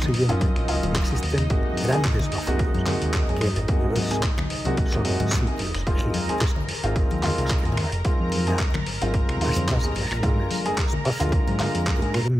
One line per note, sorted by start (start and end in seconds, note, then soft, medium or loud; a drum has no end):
0.00 5.88 D#4 medium
0.00 5.88 D#5 medium
0.00 finger snap medium
0.00 high conga medium
0.00 low conga medium
0.14 0.26 F#2 soft
0.14 open hi-hat medium
0.28 0.50 F#2 medium
0.28 0.65 D#3 medium
0.28 0.65 F#3 medium
0.28 0.66 C#4 medium
0.28 0.66 F4 loud
0.28 closed hi-hat medium
0.28 high conga medium
0.41 kick loud
0.41 closed hi-hat medium
0.56 0.66 A#1 medium
0.56 finger snap medium
0.56 closed hi-hat soft
0.68 0.80 C#2 medium
0.68 1.07 D#3 medium
0.68 1.07 F#3 medium
0.68 1.07 C#4 medium
0.68 1.07 F4 loud
0.68 open hi-hat loud
0.83 1.04 D#1 loud
0.83 closed hi-hat medium
0.83 high conga medium
0.83 low conga medium
0.96 kick loud
0.96 clap loud
0.96 closed hi-hat medium
1.10 1.20 C#2 medium
1.10 1.19 D#3 medium
1.10 1.19 F#3 medium
1.10 1.19 C#4 medium
1.10 1.19 F#4 medium
1.10 closed hi-hat soft
1.23 1.35 D#2 medium
1.23 open hi-hat medium
1.38 1.47 D#2 medium
1.38 finger snap medium
1.38 closed hi-hat soft
1.50 1.62 G#1 loud
1.50 1.89 C3 medium
1.50 1.89 G#3 medium
1.50 1.89 A#3 medium
1.50 1.89 F#4 medium
1.50 kick loud
1.50 closed hi-hat medium
1.77 open hi-hat loud
1.77 high conga medium
1.92 2.00 C3 medium
1.92 2.01 G#3 medium
1.92 2.01 A#3 medium
1.92 2.01 G#4 loud
1.92 closed hi-hat soft
2.05 kick loud
2.05 clap loud
2.05 closed hi-hat medium
2.19 low conga medium
2.32 open hi-hat medium
2.46 2.68 C2 medium
2.46 2.83 C3 medium
2.46 2.84 G#3 medium
2.46 2.84 A#3 medium
2.46 2.84 F#4 loud
2.46 closed hi-hat soft
2.59 kick loud
2.59 closed hi-hat medium
2.74 2.95 F#2 loud
2.74 closed hi-hat soft
2.74 high conga medium
2.86 3.25 C3 medium
2.86 3.25 G#3 medium
2.86 3.25 A#3 medium
2.86 3.26 F#4 loud
2.86 clap medium
2.86 open hi-hat loud
2.86 low conga medium
3.02 3.22 D#2 medium
3.02 closed hi-hat soft
3.14 kick loud
3.14 clap loud
3.14 closed hi-hat medium
3.28 3.49 F#2 medium
3.28 3.37 C3 medium
3.28 3.37 G#3 medium
3.28 3.37 A#3 medium
3.28 3.37 G#4 medium
3.28 closed hi-hat soft
3.41 finger snap medium
3.41 open hi-hat medium
3.56 3.66 G#1 medium
3.56 closed hi-hat soft
3.68 4.07 C3 medium
3.68 4.07 G#3 medium
3.68 4.07 A#3 medium
3.68 4.08 F#4 medium
3.68 kick loud
3.68 closed hi-hat medium
3.83 4.19 G#2 medium
3.96 open hi-hat loud
3.96 high conga medium
4.10 4.19 C3 medium
4.10 4.19 G#3 medium
4.10 4.19 A#3 medium
4.10 4.19 G#4 medium
4.10 closed hi-hat soft
4.23 kick loud
4.23 clap loud
4.23 closed hi-hat medium
4.38 finger snap medium
4.38 high conga medium
4.38 low conga medium
4.50 4.62 C2 soft
4.50 open hi-hat medium
4.65 4.86 C2 medium
4.65 5.02 C3 medium
4.65 5.02 G#3 medium
4.65 5.02 A#3 medium
4.65 5.02 F#4 loud
4.65 closed hi-hat soft
4.65 high conga medium
4.77 kick loud
4.77 closed hi-hat medium
4.92 5.02 D#2 medium
4.92 finger snap medium
4.92 closed hi-hat soft
5.04 5.17 F#2 medium
5.04 5.43 C3 medium
5.04 5.44 G#3 medium
5.04 5.44 A#3 medium
5.04 5.44 F#4 medium
5.04 open hi-hat loud
5.20 5.41 G#2 loud
5.20 closed hi-hat soft
5.20 high conga medium
5.20 low conga medium
5.32 kick loud
5.32 clap loud
5.32 closed hi-hat medium
5.47 5.55 C3 medium
5.47 5.55 G#3 medium
5.47 5.56 A#3 medium
5.47 5.56 G#4 medium
5.47 closed hi-hat soft
5.59 5.72 F1 soft
5.59 open hi-hat medium
5.74 5.84 F1 medium
5.74 finger snap medium
5.74 closed hi-hat soft
5.86 6.25 D#3 medium
5.86 6.25 G#3 medium
5.86 6.26 C4 medium
5.86 6.26 F4 medium
5.86 12.28 A#4 medium
5.86 12.28 A#5 medium
5.86 kick loud
5.86 closed hi-hat medium
6.14 open hi-hat loud
6.14 high conga medium
6.28 6.37 D#3 medium
6.28 6.37 G#3 medium
6.28 6.37 C4 medium
6.28 6.37 G#4 medium
6.28 closed hi-hat soft
6.41 kick loud
6.41 clap loud
6.41 closed hi-hat medium
6.56 low conga medium
6.69 open hi-hat medium
6.83 7.04 G#1 medium
6.83 7.20 D#3 medium
6.83 7.20 G#3 medium
6.83 7.20 C4 medium
6.83 7.20 F4 loud
6.83 closed hi-hat soft
6.96 kick loud
6.96 closed hi-hat medium
7.11 7.31 D#2 medium
7.11 closed hi-hat soft
7.11 high conga medium
7.22 7.62 D#3 medium
7.22 7.62 G#3 medium
7.22 7.62 C4 medium
7.22 7.62 F4 loud
7.22 clap medium
7.22 open hi-hat loud
7.22 low conga medium
7.38 7.59 C2 medium
7.38 closed hi-hat soft
7.50 kick loud
7.50 clap loud
7.50 closed hi-hat medium
7.65 7.86 D#2 medium
7.65 7.73 D#3 medium
7.65 7.73 G#3 medium
7.65 7.74 C4 medium
7.65 7.74 G#4 medium
7.65 closed hi-hat soft
7.77 finger snap medium
7.77 open hi-hat medium
7.92 8.02 F1 medium
7.92 closed hi-hat soft
8.04 8.17 F2 soft
8.04 8.43 D#3 medium
8.04 8.43 G#3 medium
8.04 8.44 C4 medium
8.04 8.44 F4 medium
8.04 kick loud
8.04 closed hi-hat medium
8.20 8.55 F2 medium
8.32 open hi-hat loud
8.32 high conga medium
8.47 8.55 D#3 medium
8.47 8.55 G#3 medium
8.47 8.55 C4 medium
8.47 8.56 G#4 medium
8.47 closed hi-hat soft
8.59 kick medium
8.59 clap loud
8.59 closed hi-hat medium
8.74 finger snap medium
8.74 high conga medium
8.74 low conga medium
8.86 8.99 G#1 soft
8.86 open hi-hat medium
9.01 9.22 G#1 medium
9.01 9.38 D#3 medium
9.01 9.38 G#3 medium
9.01 9.38 C4 medium
9.01 9.39 F4 loud
9.01 closed hi-hat soft
9.01 high conga medium
9.14 kick loud
9.14 closed hi-hat medium
9.29 9.38 C2 medium
9.29 finger snap medium
9.29 closed hi-hat soft
9.40 9.53 D#2 medium
9.40 9.80 D#3 medium
9.40 9.80 G#3 medium
9.40 9.80 C4 medium
9.40 9.80 F4 loud
9.40 open hi-hat loud
9.56 9.77 F2 medium
9.56 closed hi-hat medium
9.56 high conga medium
9.56 low conga medium
9.68 kick loud
9.68 clap loud
9.68 closed hi-hat medium
9.83 9.93 D#2 loud
9.83 9.91 D#3 medium
9.83 9.91 G#3 medium
9.83 9.92 C4 medium
9.83 9.92 G#4 medium
9.83 closed hi-hat soft
9.96 10.07 A#1 medium
9.96 open hi-hat medium
10.11 10.20 A#1 medium
10.11 finger snap medium
10.11 closed hi-hat soft
10.22 10.61 D3 medium
10.22 10.62 G#3 medium
10.22 10.62 A#3 medium
10.22 10.62 F4 medium
10.22 kick loud
10.22 closed hi-hat medium
10.51 open hi-hat medium
10.51 high conga medium
10.65 10.73 D3 medium
10.65 10.73 G#3 medium
10.65 10.74 A#3 medium
10.65 10.74 G#4 loud
10.65 closed hi-hat medium
10.78 kick medium
10.78 clap loud
10.78 closed hi-hat medium
10.93 low conga medium
11.05 open hi-hat medium
11.19 11.41 D2 medium
11.19 11.56 D3 medium
11.19 11.56 G#3 medium
11.19 11.57 A#3 medium
11.19 11.57 F4 loud
11.19 closed hi-hat medium
11.32 kick loud
11.32 closed hi-hat medium
11.47 11.68 G#2 loud
11.47 closed hi-hat soft
11.47 high conga medium
11.59 11.98 D3 medium
11.59 11.98 G#3 medium
11.59 11.98 A#3 medium
11.59 11.98 F4 loud
11.59 clap medium
11.59 open hi-hat loud
11.59 low conga medium
11.75 11.95 F2 medium
11.75 closed hi-hat medium
11.87 kick medium
11.87 clap loud
11.87 closed hi-hat medium
12.01 12.22 G#2 medium
12.01 12.10 D3 medium
12.01 12.10 G#3 medium
12.01 12.10 A#3 medium
12.01 12.10 G#4 medium
12.01 closed hi-hat soft
12.14 finger snap medium
12.14 open hi-hat medium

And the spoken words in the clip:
siguiente, existen grandes vacíos que en el universo son sitios gigantescos en los que no hay nada. Vastas regiones de espacio que pueden